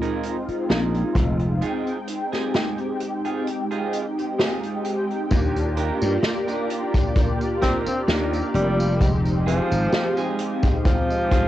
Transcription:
Already playing: G#3 C4 D#4 F4
0.02 D#4 G#4 A#4, closed hi-hat
0.23 closed hi-hat
0.48 muted slap bass stroke, closed hi-hat
0.69 A#1 D#4 G#4 A#4, snare, closed hi-hat
0.94 closed hi-hat
1.15 F1, kick, closed hi-hat
1.39 closed hi-hat
1.61 G#3 C4 D#4 F4 G#4 G5, closed hi-hat
1.87 closed hi-hat
2.08 closed hi-hat
2.32 G#3 C4 D#4 F4 G4 G#4, snare, closed hi-hat
2.54 snare, closed hi-hat
2.78 closed hi-hat
3.00 closed hi-hat
3.25 D#4 F4 G#4, closed hi-hat
3.47 closed hi-hat
3.71 D#4 F4 G#4, closed hi-hat
3.93 closed hi-hat
4.18 closed hi-hat
4.38 D#4 F4 G#4, snare, closed hi-hat
4.63 closed hi-hat
4.84 G#3 C4 D#4 G5, closed hi-hat
5.10 closed hi-hat
5.31 D#2 A#3 D4 F4 G4 A#4 G5 A#5 D6, kick, closed hi-hat, tambourine
5.56 closed hi-hat, tambourine
5.77 D4 D#4 G4 A#4, closed hi-hat
6.01 G2 A#3 F4 G4 D5, closed hi-hat, tambourine
6.23 snare, closed hi-hat, tambourine
6.47 D4 D#4 G4 A#4, closed hi-hat, tambourine
6.70 closed hi-hat
6.94 kick, closed hi-hat, tambourine
7.15 F6, kick, closed hi-hat, tambourine
7.41 closed hi-hat, tambourine
7.62 C4 D4 D#4 G4 A#4, kick, snare, closed hi-hat
7.87 C4, muted slap bass stroke, closed hi-hat, tambourine
8.08 D#2 D4 D#4 G4 A#4, snare, closed hi-hat, tambourine
8.33 closed hi-hat, tambourine
8.54 F1 G3, closed hi-hat
8.79 closed hi-hat, tambourine
9.00 G#3 C4 D#4 G4 F5 C6 D#6, kick, closed hi-hat, tambourine
9.25 closed hi-hat, tambourine
9.46 F3 C4 D#4 F4 G#4, closed hi-hat
9.71 G#1 G#3 C4 D#4 G4, closed hi-hat, tambourine
9.93 snare, closed hi-hat, tambourine
10.17 C4 D#4 F4 G#4, closed hi-hat, tambourine
10.39 closed hi-hat
10.63 kick, closed hi-hat, tambourine
10.85 F3 A#5, kick, closed hi-hat, tambourine
11.10 closed hi-hat, tambourine
11.31 C4 D#4 F4 G#4, kick, closed hi-hat

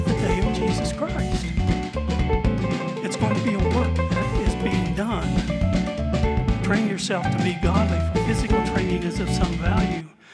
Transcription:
0.05 A1 C#4 G4, muted clean electric guitar stroke, snare, high conga
0.11 A4
0.16 E3 A3 C#4 G4, snare, open hi-hat, low conga, claves
0.25 G#4
0.29 A4, kick, ride bell
0.42 B1 C#3 D3 A3 D4 F#4, kick, ride bell
0.46 C5
0.55 F#3 D4 F#4, high conga
0.62 A4
0.67 A1 A3 D4 F#4, snare, ride bell, claves
0.78 E3 D5, ride bell
0.83 B1, snare
0.93 ride bell
1.07 B1 D3 F#4, snare, claves
1.18 A3 F#4, open hi-hat, high conga, low conga
1.32 kick, snare
1.44 E3, ride bell, claves
1.57 F#2 D4 F#4, kick, snare
1.67 B1 F#3 A3 D4 F#4, kick, snare, ride bell, high conga, claves
1.83 snare, ride bell
1.93 D2 D3 C5, ride bell
2.08 D4 F#4 B4, snare, high conga
2.19 D3 A3 D4 F#4, kick, ride bell, high conga, low conga, claves
2.29 A4, kick
2.34 B1
2.43 A1 C#3 E3 G3 A3 B3 C#4 C5, muted clean electric guitar stroke, kick, ride bell
2.58 F#3 A3 C#4 G4, snare, high conga
2.64 C5
2.69 E3 A3 C#4 G4, snare, ride bell, claves
2.80 E3 C5
2.87 snare
2.96 A4, ride bell
3.09 C#3 A3 G4, snare, claves
3.14 C5
3.20 A2 E3 A3 C#4 G4, snare, ride bell, high conga, low conga
3.31 C5
3.35 snare, ride bell
3.45 E3 C5, muted fingered electric bass stroke, ride bell, claves
3.59 E2 A3 C#4 G4, kick, snare
3.65 A4
3.70 E3 G3 A3 C#4 G4, snare, ride bell, high conga, claves
3.81 C5, ride bell
3.95 E3 B4 C5, ride bell
4.10 A1 A3 C#4 G4, snare, high conga
4.16 C5
4.21 E3 A3 C#4 G4, open hi-hat, low conga, claves
4.32 A4, kick, ride bell
4.36 snare
4.46 B1 A3 D4 F#4 B4, kick, snare, ride bell
4.60 F#3 D4 F#4 A#4, high conga
4.67 B4
4.71 A1 A3 D4 F#4, snare, ride bell, claves
4.85 B1 E3, ride bell, high conga
4.97 ride bell
5.10 B1 D3, muted clean electric guitar stroke, claves
5.21 D3 A3 C#4 D4 F#4, open hi-hat, high conga, low conga
5.36 kick, snare
5.47 E3 D5, ride bell, high conga, claves
5.61 F#2 D4 E5, muted clean electric guitar stroke, kick, high conga
5.72 B1 A3 D4 F#4 D5, muted clean electric guitar stroke, kick, snare, ride bell, high conga, claves
5.86 D5, snare, ride bell
5.97 D2 D3 E5, ride bell, low conga
6.12 D4 F#4 D5, snare, low conga
6.23 D3 A3 D4 F#4 A4, kick, ride bell, claves
6.37 B1, kick, low conga
6.46 A1 C#3 E3 G3 A3 B3 C#4 G4, kick, snare, ride bell
6.62 F#3 A3 C#4 G4, high conga
6.73 E3 A3 C#4 G4, snare, ride bell, claves
6.86 E3
6.99 ride bell, high conga
7.12 C#3 A3 C#4, claves
7.21 A2 E3 F#5, ride bell
7.25 A3 C#4 G4 G5, high conga, low conga
7.38 snare, ride bell
7.49 E3, muted fingered electric bass stroke, ride bell, claves
7.63 E2 A3 C#4 G4, kick, snare
7.74 C#3 E3 G3 A3 B3 C#4 G4 E5, snare, ride bell, high conga, claves
7.89 E5, snare, ride bell
7.98 E3, ride bell
8.14 A1 C#4 G4 A4, muted clean electric guitar stroke, snare, high conga
8.25 E3 A3 C#4 G4, open hi-hat, low conga, claves
8.39 kick, ride bell
8.48 B1 D3 A3 C#4 D4 F#4 G#4, kick, ride bell
8.52 A4
8.63 F#3 D4 F#4, snare, high conga
8.75 A1 A3 D4, muted clean electric guitar stroke, snare, ride bell, claves
8.89 B1 E3, ride bell
9.01 ride bell, high conga
9.14 B1 D3 D4, snare, claves
9.26 A3 D4 F#4, open hi-hat, high conga, low conga
9.41 kick, snare
9.50 E3, ride bell, claves
9.66 F#2 D4 F#4, kick
9.75 B1 F#3 A3 D4 F#4, kick, snare, ride bell, high conga, claves
9.91 snare, ride bell

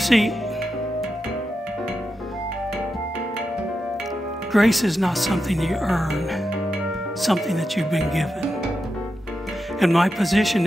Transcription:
Already playing: C2 E3 A3 C4 A4 C5 F5
0.18 A1 C5 F5, high conga, low timbale
0.30 A3 C4 E4 G4
0.39 C5 D#5
0.62 high conga, high timbale, claves
0.73 B3 C4 D#4 G4
0.82 C5 D#5, high conga
1.03 C5 F5, high conga, high timbale
1.24 D2 B3 C4 D#4 G4 C5 D#5, high conga, low conga, high timbale, claves
1.46 D5 F5, high conga
1.67 G#1, high conga, high timbale
1.77 A#3 C4 F4 F#4
1.88 G1, high conga, high timbale, claves
2.11 high conga
2.19 A#3 C4 F4 G#4
2.31 F5 A5, high conga
2.52 D5 G5, high conga, high timbale
2.73 A#3 C4 F4 A4, high conga, high timbale, claves
2.93 D2 F5 A5, high conga
3.14 A#3 C4 F4 A4, high conga, high timbale
3.37 D5 F5, high conga, high timbale, claves
3.57 D2, high conga, low timbale
3.68 A#3 C4 F4 C5
3.79 D5 F5
4.00 G#4 D5, high conga, high timbale, claves
4.10 C4 E4 F4 G#4
4.21 G#4 D5, high conga
4.42 high conga, high timbale
4.62 G1 C4 E4 F4 G#4, high conga, low conga, high timbale, claves
4.85 high conga
5.04 B1, high conga, high timbale
5.15 D4 D#4 F4 B4
5.25 C2, high conga, high timbale, low timbale, claves
5.47 high conga
5.57 D4 D#4 F4 B4
5.69 D5 F5, high conga
5.89 A#4 D5, high conga, high timbale
6.10 D4 D#4 G4 A#4 C5, high conga, high timbale, claves
6.30 G2 C5 D#5, high conga
6.52 D4 D#4 G4 A#4, high conga, high timbale
6.73 A#4 D5, high timbale, claves
6.94 A2, high conga
7.05 D4 D#4 G4 A#4
7.16 C5 D#5, high conga
7.36 A4 D5, high conga, high timbale, claves
7.48 C4 D#4 G4 B4
7.57 C5 D#5, high conga
7.79 C5 D#5, high conga, high timbale
7.99 D2 C4 D#4 G4 B4 D5, high conga, low conga, high timbale, claves
8.20 D5 F#5, high conga
8.41 A1, high conga, high timbale
8.53 A#3 C4 F#4 A4
8.63 G1, low conga, high timbale, claves
8.84 low conga, low timbale
8.94 A#3 C4 F#4 A4
9.05 high conga
9.26 A#3 D4 F4 A4, high conga, high timbale
9.47 D5, high conga, high timbale, claves
9.68 D2 A#3 D4 F4 A4, high conga
9.90 high conga, high timbale
10.11 F5, high conga, high timbale, claves
10.32 E2, high conga, low timbale
10.43 A#3 D4 F4 A4

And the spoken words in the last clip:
see, grace is not something you earn, something that you've been given. And my position